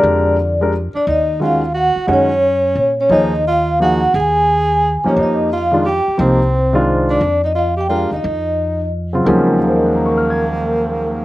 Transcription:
0.00 0.90 F2 medium
0.00 0.68 D3 medium
0.00 0.35 G#3 medium
0.00 0.35 D4 medium
0.00 0.35 G4 medium
0.00 0.36 A#4 medium
0.00 0.70 D5 medium
0.61 0.71 G#3 medium
0.61 0.72 D4 medium
0.61 0.72 G4 medium
0.61 0.72 A#4 medium
0.94 1.06 D4 medium
0.94 1.08 D5 medium
0.94 muted upright bass stroke soft
1.07 1.93 D#2 medium
1.07 1.39 D#4 medium
1.07 1.40 D#5 medium
1.40 1.60 D#3 medium
1.40 1.60 G#3 medium
1.40 1.61 C#4 soft
1.40 1.73 F4 medium
1.40 1.61 F#4 medium
1.46 1.75 F5 medium
1.74 2.06 F#4 medium
1.74 2.11 F#5 medium
1.96 muted upright bass stroke soft
2.07 2.73 F#2 medium
2.07 2.28 D#3 medium
2.07 2.28 G#3 medium
2.07 2.94 C#4 medium
2.07 2.28 C#4 medium
2.07 2.28 F#4 medium
2.13 2.97 C#5 medium
2.75 3.08 A#2 medium
3.01 3.11 C#4 medium
3.01 3.12 C#5 medium
3.09 4.09 D#2 medium
3.09 3.30 F3 medium
3.09 3.30 A#3 medium
3.09 3.43 D#4 medium
3.09 3.31 D#4 medium
3.09 3.31 G#4 medium
3.14 3.48 D#5 medium
3.48 3.78 F4 medium
3.52 3.84 F5 medium
3.80 3.99 F3 medium
3.80 4.00 A#3 soft
3.80 4.00 D#4 medium
3.80 4.12 F#4 medium
3.80 4.00 G#4 medium
3.85 4.14 F#5 medium
4.14 5.00 D#2 medium
4.14 5.00 G#4 medium
4.20 5.03 G#5 medium
5.04 5.48 F3 medium
5.04 5.48 A#3 medium
5.04 5.16 C#4 medium
5.04 5.49 D#4 medium
5.04 5.49 G4 medium
5.04 muted upright bass stroke soft
5.09 5.18 C#5 medium
5.16 6.02 F2 medium
5.16 5.49 D#4 medium
5.23 5.52 D#5 medium
5.53 5.83 F4 medium
5.58 5.89 F5 medium
5.72 5.83 D#3 medium
5.72 5.83 G#3 medium
5.72 5.84 D4 medium
5.72 5.84 F4 medium
5.86 6.17 G4 medium
5.86 6.18 G5 medium
6.08 muted upright bass stroke soft
6.18 7.17 C2 medium
6.18 6.38 F3 medium
6.18 6.38 A#3 medium
6.18 6.93 C4 medium
6.18 6.38 D#4 medium
6.18 6.39 G4 medium
6.22 7.13 C5 medium
6.73 7.18 D#3 medium
6.73 7.18 G#3 medium
6.73 7.19 D4 medium
6.73 7.19 F4 medium
7.10 7.41 D4 medium
7.10 7.42 D5 medium
7.21 8.07 F2 medium
7.44 7.54 D#4 medium
7.44 7.57 D#5 medium
7.55 7.75 F4 medium
7.55 7.79 F5 medium
7.77 7.88 G4 medium
7.81 7.90 G5 medium
7.88 8.08 G#3 soft
7.88 8.09 D4 soft
7.88 8.10 F4 medium
7.88 8.09 G4 soft
7.88 8.10 A#4 medium
7.96 8.15 F5 medium
8.11 8.23 D#2 medium
8.11 8.89 D#4 medium
8.16 8.90 D#5 medium
8.24 9.22 F2 medium
9.13 9.57 C#3 medium
9.13 9.25 F#3 medium
9.13 9.58 C4 medium
9.13 9.58 F4 medium
9.25 11.24 D#2 medium
9.25 11.24 D#3 medium
9.25 11.24 F3 medium
9.25 11.24 F#3 medium
9.25 11.24 G#3 medium
9.25 11.24 A#3 medium
9.25 11.24 C#4 medium
9.25 11.24 A#4 medium
9.60 11.24 G#4 soft
9.68 11.24 C5 soft
9.76 11.24 D#5 soft
9.85 11.24 F#5 soft
9.95 11.24 A#5 soft
10.06 11.24 C#6 soft
10.17 11.24 F6 soft
10.30 11.24 G#6 soft

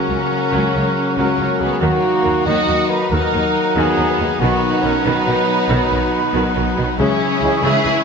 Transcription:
0.00 0.50 C#3 medium
0.00 1.78 C#3 medium
0.00 0.29 F#3 soft
0.00 4.25 F#3 medium
0.00 4.41 A#3 soft
0.00 1.15 C#4 medium
0.00 1.78 C#4 medium
0.00 1.15 F#4 soft
0.00 4.23 F#4 medium
0.00 1.15 A#4 medium
0.00 1.15 F#5 soft
0.00 1.14 C#6 medium
0.09 0.17 C#2 soft
0.09 0.19 F#3 soft
0.09 0.71 C#4 soft
0.30 0.93 F#3 soft
0.51 0.60 C#2 medium
0.51 0.61 C#2 medium
0.51 1.83 C#3 soft
0.51 0.73 F#3 medium
0.73 0.82 C#2 soft
0.73 0.84 C#2 soft
0.73 0.82 F#3 soft
0.73 1.36 C#4 soft
0.95 1.58 F#3 soft
1.16 1.25 C#2 medium
1.16 1.26 C#2 medium
1.16 1.37 F#3 medium
1.16 1.59 C#4 medium
1.16 1.84 C#4 medium
1.16 2.44 F#4 soft
1.16 1.59 A#4 medium
1.16 1.81 F#5 medium
1.16 1.80 C#6 medium
1.37 1.47 C#2 soft
1.37 1.48 C#2 soft
1.37 1.46 F#3 soft
1.37 1.82 C#4 soft
1.59 1.69 C#2 soft
1.59 2.01 F#3 soft
1.59 1.69 F#3 soft
1.59 1.81 B3 medium
1.59 1.81 G#4 medium
1.79 1.89 D#2 medium
1.79 1.90 D#2 medium
1.79 2.02 D#3 medium
1.79 3.10 D#3 medium
1.79 2.46 A#3 medium
1.79 6.94 D#4 medium
1.79 2.47 D#4 medium
1.79 2.45 F#4 medium
1.79 4.23 A#4 medium
1.79 2.45 F#5 medium
1.79 2.44 A#5 medium
1.84 6.96 D#3 medium
2.02 2.88 F#3 soft
2.24 2.33 D#2 soft
2.24 2.34 D#2 soft
2.24 2.32 D#3 soft
2.24 4.42 A#4 soft
2.45 2.54 D#2 medium
2.45 2.55 D#2 medium
2.45 2.67 D#3 medium
2.45 2.88 D#4 medium
2.45 3.74 F#4 soft
2.45 2.89 F#4 medium
2.45 2.89 D#5 medium
2.45 2.88 F#5 medium
2.45 3.09 A#5 medium
2.68 2.76 D#2 soft
2.68 2.77 D#2 soft
2.68 2.76 D#3 soft
2.88 3.53 F#3 soft
2.88 3.10 D#4 medium
2.88 3.10 B4 medium
3.10 3.19 D#2 medium
3.10 3.20 D#2 medium
3.10 4.42 D#3 soft
3.10 3.32 D#3 medium
3.10 4.36 D#4 medium
3.10 3.75 D#4 medium
3.10 3.76 A#4 medium
3.10 4.37 F#5 medium
3.10 4.13 A#5 medium
3.33 3.41 D#2 medium
3.33 3.42 D#2 soft
3.33 3.42 D#3 medium
3.54 4.17 F#3 soft
3.74 3.84 D#2 medium
3.74 3.96 D#3 medium
3.74 4.39 B3 medium
3.74 5.24 F#4 soft
3.74 4.38 G#4 medium
3.98 4.06 D#2 soft
3.98 4.06 D#2 medium
3.98 4.06 D#3 medium
4.18 4.28 D#2 medium
4.18 4.29 D#3 medium
4.18 4.82 F#3 soft
4.39 4.49 B1 medium
4.39 5.67 B2 medium
4.39 4.50 B2 medium
4.39 4.61 D#3 medium
4.39 6.95 F#3 medium
4.39 6.94 B3 medium
4.39 4.83 B3 medium
4.39 6.95 B3 medium
4.39 5.03 D#4 medium
4.39 4.83 F#4 medium
4.39 6.95 F#4 medium
4.39 5.04 F#5 medium
4.39 5.04 B5 medium
4.62 5.89 B3 soft
4.81 4.92 B1 soft
4.81 4.92 B2 medium
4.81 4.91 D#3 soft
4.81 5.46 F#3 medium
4.81 5.04 C#4 medium
4.81 5.04 A#4 medium
5.04 5.13 B1 medium
5.04 5.14 B2 medium
5.04 5.25 D#3 medium
5.04 6.34 D#4 medium
5.04 6.32 D#4 medium
5.04 6.95 D#4 medium
5.04 6.34 B4 medium
5.04 6.96 F#5 medium
5.04 6.95 B5 medium
5.26 5.35 B1 medium
5.26 5.35 B2 medium
5.26 5.35 D#3 medium
5.26 6.53 F#4 medium
5.47 6.10 F#3 soft
5.69 5.77 B1 medium
5.69 7.00 B2 medium
5.69 5.78 B2 medium
5.69 5.90 D#3 medium
5.90 5.99 B1 medium
5.90 6.00 B2 medium
5.90 5.99 D#3 medium
5.90 7.00 B3 medium
6.11 6.76 F#3 medium
6.33 6.42 B1 medium
6.33 6.42 B2 medium
6.33 6.54 D#3 medium
6.33 7.00 D#4 medium
6.54 6.64 B1 medium
6.54 6.64 B2 medium
6.54 6.63 D#3 medium
6.54 7.00 F#4 medium
6.77 6.86 B1 medium
6.77 6.85 B2 medium
6.77 6.85 D#3 medium
6.77 7.00 F#3 medium
6.97 7.07 C#2 medium
6.97 7.19 C#3 medium
6.97 8.04 C#3 medium
6.97 8.04 E3 medium
6.97 7.59 C#4 medium
6.97 8.04 C#4 medium
6.97 8.04 E4 medium
6.97 7.60 G#4 medium
6.97 8.04 E5 medium
6.97 8.04 C#6 medium
7.20 8.04 G#3 medium
7.41 7.50 C#2 medium
7.41 7.51 C#2 medium
7.41 7.49 C#3 medium
7.41 7.50 C#3 medium
7.41 7.50 G#3 medium
7.41 8.04 C#4 medium
7.41 7.51 C#4 medium
7.41 7.50 E4 medium
7.62 7.71 C#2 medium
7.62 7.72 C#2 medium
7.62 7.84 C#3 medium
7.62 8.04 E4 medium
7.62 8.04 G#4 medium
7.62 8.04 E5 medium
7.84 7.93 C#2 medium
7.84 7.94 C#2 medium
7.84 7.95 C#3 medium
7.84 8.04 G#4 medium

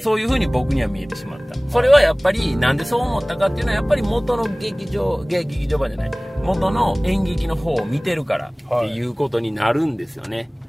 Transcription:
0.28 0.82 D2 medium
0.28 1.69 E3 medium
0.28 1.69 A3 soft
0.28 1.69 D4 medium
0.28 1.70 G4 medium
0.28 1.70 C5 medium
0.28 kick medium
0.28 closed hi-hat medium
0.69 kick medium
0.69 closed hi-hat medium
0.98 muted fretless electric bass stroke soft
1.10 cross-stick medium
1.10 closed hi-hat medium
1.40 cross-stick soft
1.54 1.88 C2 medium
1.54 closed hi-hat medium
1.96 kick medium
1.96 closed hi-hat medium
2.19 muted fretless electric bass stroke soft
2.19 closed hi-hat soft
2.37 2.70 E2 medium
2.37 3.09 E3 medium
2.37 3.09 A3 medium
2.37 3.10 D4 medium
2.37 2.80 G4 medium
2.37 2.80 A4 medium
2.37 kick medium
2.37 closed hi-hat medium
2.80 3.04 D5 soft
2.80 3.04 F5 soft
2.80 muted fretless electric bass stroke soft
2.80 cross-stick medium
2.80 closed hi-hat medium
3.03 3.17 D2 medium
3.03 3.21 B4 soft
3.03 3.21 D5 medium
3.03 kick medium
3.21 3.46 A4 medium
3.21 3.45 C5 medium
3.21 closed hi-hat medium
3.47 3.60 C#2 medium
3.47 3.86 F4 soft
3.47 3.86 A4 medium
3.47 cross-stick soft
3.62 4.16 C2 medium
3.62 5.02 E3 medium
3.62 5.02 A3 medium
3.62 5.02 D4 medium
3.62 5.03 G4 medium
3.62 3.71 A#4 medium
3.62 kick medium
3.62 closed hi-hat medium
3.71 5.06 C5 medium
4.03 kick medium
4.03 closed hi-hat medium
4.31 muted fretless electric bass stroke soft
4.43 cross-stick medium
4.43 closed hi-hat medium
4.72 cross-stick soft
4.87 5.21 C2 medium
4.87 closed hi-hat medium
5.31 closed hi-hat medium
5.52 kick medium
5.52 closed hi-hat soft
5.70 muted fretless electric bass stroke soft
5.70 kick medium
5.70 closed hi-hat medium
5.98 6.10 A1 medium
5.98 6.13 C5 soft
5.98 6.12 E5 medium
6.12 6.38 A4 medium
6.12 6.37 C5 medium
6.12 cross-stick medium
6.12 closed hi-hat medium
6.36 6.50 C2 medium
6.36 6.55 G4 soft
6.36 6.78 A#4 medium
6.36 kick medium
6.54 7.41 F1 medium
6.54 7.94 E3 medium
6.54 7.94 A3 medium
6.54 7.94 D4 medium
6.54 7.95 G4 medium
6.54 7.95 B4 medium
6.54 closed hi-hat medium
6.80 cross-stick soft
6.95 kick medium
6.95 closed hi-hat medium
7.36 kick medium
7.36 closed hi-hat medium
7.65 muted fretless electric bass stroke soft
7.76 cross-stick medium
7.76 closed hi-hat medium
8.06 cross-stick soft

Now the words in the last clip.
そういう風に僕には見えてしまった。それはやっぱりなんでそう思ったかっていうのはやっぱり元の劇場げ劇場版じゃない。元の演劇の方を見てるからっていうことになるんですよね。